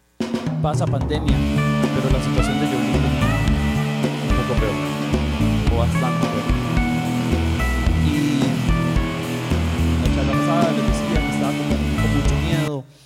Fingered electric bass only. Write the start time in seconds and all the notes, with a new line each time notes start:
1.28 D2
1.56 D3
2.94 D2
3.21 A1
3.48 D2
3.76 D3
5.13 D2
5.40 A1
5.67 E2
5.95 E3
7.32 E2
7.59 B1
7.87 E2
8.14 E3
9.51 E2
9.79 E2
10.06 D2
10.33 D3
11.70 D2
11.98 A1
12.25 D2
12.52 D3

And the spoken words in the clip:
Pasa pandemia, pero la situación de Jolín venía un poco peor, o bastante peor. Y en la charla pasada les decía que estaba con, con mucho miedo